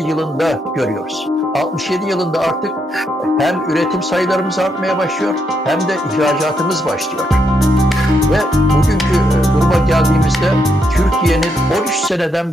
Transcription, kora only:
X:1
M:4/4
L:1/16
Q:"Swing 16ths" 1/4=99
K:Cm
V:1 name="Kora"
C F E G C E G F E C E F C D G F | C F E G C E G F E C E F C D G F | C F E G C E G F E C E F C D G F | C F E G C E G F E C E F C D G F |
C F E G C E G F E C E F C D G F |]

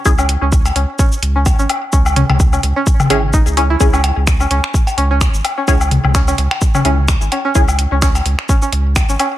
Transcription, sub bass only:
X:1
M:4/4
L:1/16
Q:"Swing 16ths" 1/4=128
K:C#m
V:1 name="Sub bass" clef=bass
C,,3 C,,3 C,, z3 C,,3 G,,, z2 | C,,3 C,,3 C,, z3 G,,,3 C,,3 | C,,3 C,,3 C,, z3 C,,3 G,,, z2 | C,,3 C,,3 C,, z3 C,,3 G,,, z2 |
C,,3 C,,3 C,, z3 C,,3 G,,, z2 |]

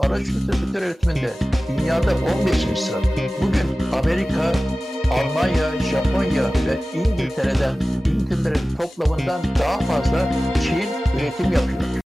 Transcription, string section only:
X:1
M:4/4
L:1/8
Q:1/4=120
K:Cm
V:1 name="String section"
z4 [G,Ec]4- | [G,Ec]8 | [CBe]8- | [CBe]8 |
z4 [CBf]4- | [CBf]8 |]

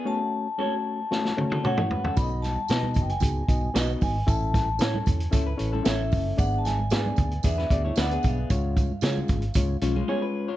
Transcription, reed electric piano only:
X:1
M:4/4
L:1/16
Q:1/4=114
K:F#m
V:1 name="Reed electric piano"
[A,CFc]3 z [G,A,CFc]3 z [A,CFc]2 [A,CFc]2 [A,CFc]3 z | [B,^DF=d^d]3 z [B,DFcd]3 z [B,DFG]2 [B,DFd]2 [B,DF=d^d]3 z | [CEAe]3 z [CEAc]3 z [CEAe]2 [CEAc]2 [CEAe]3 z | [^A,B,DGd]3 z [A,B,DGd]3 z [B,DGd]2 [B,DGe]2 [B,DGcd]3 z |
[G,C^Ec]3 z [G,CEG]3 z [G,CEc]2 [G,CEc]2 [G,CEc]3 z |]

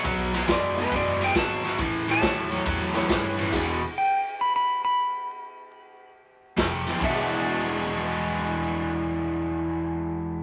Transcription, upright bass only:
X:1
M:4/4
L:1/8
Q:"Swing" 1/4=138
K:Emix
V:1 name="Upright bass" clef=bass
B,,,2 F,,2 F,,2 G,,,2 | A,,,2 E,,2 E,,2 =G,,2 | E,,,2 z6 | z6 =F,,,2 |
E,,,8- | E,,,8 |]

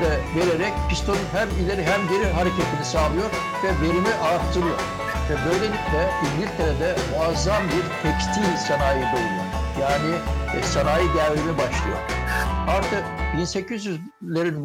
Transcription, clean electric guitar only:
X:1
M:4/4
L:1/8
Q:"Swing" 1/4=164
K:A
V:1 name="Clean electric guitar"
F E2 D4- D- | D z c B d c A z | z2 c B =c ^c A z | z [ce] [ce] [ce] [e=g] [eg] [eg] [fa] |
[ca] [ca] g2 z4 | z [=ce] [ce] [ce] [fa] [fa] [fa] [fa] | [fa] [fa] a2 z2 e2- | e f e c c4 |
[A=c] [Ac] [FA] [FA] [E=G] [EG] A2 | A z6 z |]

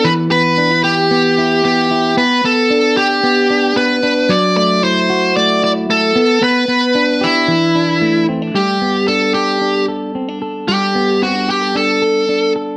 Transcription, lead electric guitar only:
X:1
M:4/4
L:1/8
Q:1/4=113
K:G
V:1 name="Lead electric guitar"
B B2 G3 G2 | B A2 G3 B2 | d d c2 d d A2 | B3 E4 z |
G2 A G2 z3 | G2 F G A3 z |]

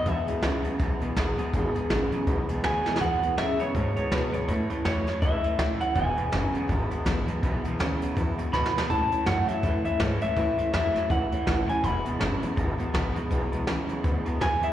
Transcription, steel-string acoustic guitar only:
X:1
M:4/4
L:1/8
Q:"Swing" 1/4=163
K:E
V:1 name="Steel-string acoustic guitar"
[E,,B,,E,G,B,G] [E,G,B,G] [E,,B,,E,G,B,G] [E,G,B,G] [E,G,B,G] [E,G,B,G] [E,,B,,E,G,B,G] [E,G,B,G] | [E,,B,,E,G,B,G] [E,G,B,G] [E,,B,,E,G,B,G] [E,G,B,G] [E,G,B,G] [E,G,B,G] [E,,B,,E,G,B,G] [E,G,B,G] | [E,,B,,E,G,B,G] [E,G,B,G] [E,,B,,E,G,B,G] [E,G,B,G] [E,G,B,G] [E,G,B,G] [E,,B,,E,G,B,G] [E,G,B,G] | [A,,E,A,CE] [A,CE] [A,,E,A,CE] [A,CE] [E,A,CE] [A,CE] [A,,E,A,CE] [A,CE] |
[E,,B,,E,G,B,E] [E,G,B,E] [E,,B,,E,G,B,E] [E,G,B,E] [E,G,B,E] [E,G,B,E] [E,,B,,E,G,B,E] [E,G,B,E] | [E,,B,,E,G,B,E] [E,G,B,E] [E,,B,,E,G,B,E] [E,G,B,E] [E,G,B,E] [E,G,B,E] [E,,B,,E,G,B,E] [E,G,B,E] | [A,,E,A,CE] [A,CE] [A,,E,A,CE] [A,CE] [E,A,CE] [A,CE] [A,,E,A,CE] [A,CE] | [A,,E,A,CE] [A,CE] [A,,E,A,CE] [A,CE] [E,A,CE] [A,CE] [A,,E,A,CE] [A,CE] |
[E,,B,,E,G,B,E] [E,G,B,E] [E,,B,,E,G,B,E] [E,G,B,E] [E,G,B,E] [E,G,B,E] [E,,B,,E,G,B,E] [E,G,B,E] | [E,,B,,E,G,B,E] [E,G,B,E] [E,,B,,E,G,B,E] [E,G,B,E] [E,G,B,E] [E,G,B,E] [E,,B,,E,G,B,E] [E,G,B,E] |]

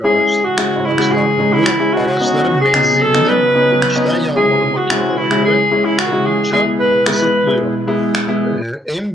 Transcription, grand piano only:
X:1
M:4/4
L:1/16
Q:1/4=111
K:C#m
V:1 name="Grand piano"
[G,CE]2 z2 [G,CE]2 z [G,CF]2 z [G,CD]2 z [G,CE]2 z | [B,CD]2 z2 [B,CD]2 z [B,CD]2 z [B,CD]2 z [B,CD]2 z | [G,CE]2 z2 [G,CE]2 z [G,CE]2 z [G,CE]2 z [G,CE]2 z | [G,B,E]2 z2 [G,B,E]2 z [G,B,E]2 z [G,B,E]2 z [G,B,E]2 z |]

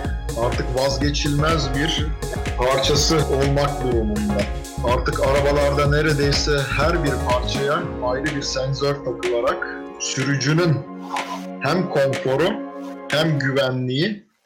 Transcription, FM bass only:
X:1
M:4/4
L:1/16
Q:"Swing 16ths" 1/4=124
K:Db
V:1 name="FM bass" clef=bass
B,,,3 B,,,3 z B,,,3 F,,,3 G,,,3 | G,,,3 G,,,3 z G,,,3 D,,3 G,,,3 | D,,3 D,,3 z D,,3 A,,,3 D,,3 | A,,,3 A,,,3 z A,,,3 E,,3 A,, z2 |
z16 | z16 | z16 |]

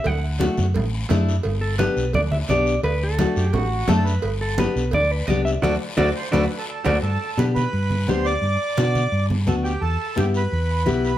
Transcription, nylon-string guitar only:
X:1
M:4/4
L:1/8
Q:1/4=172
K:G
V:1 name="Nylon-string guitar"
z2 [A,DF] z3 [A,DE] z | z2 [B,DG] z3 [B,DG] z | z2 [A,DF] z3 [A,DA] z | z2 [B,DG] z3 [B,DG] z |
[A,DF] z [A,DF] z [A,DF] z2 [A,DF] | z2 [B,DG] z3 [B,DG] z | z2 [B,DF] z3 [B,DF] z | z2 [B,EG] z3 [B,EG] z |]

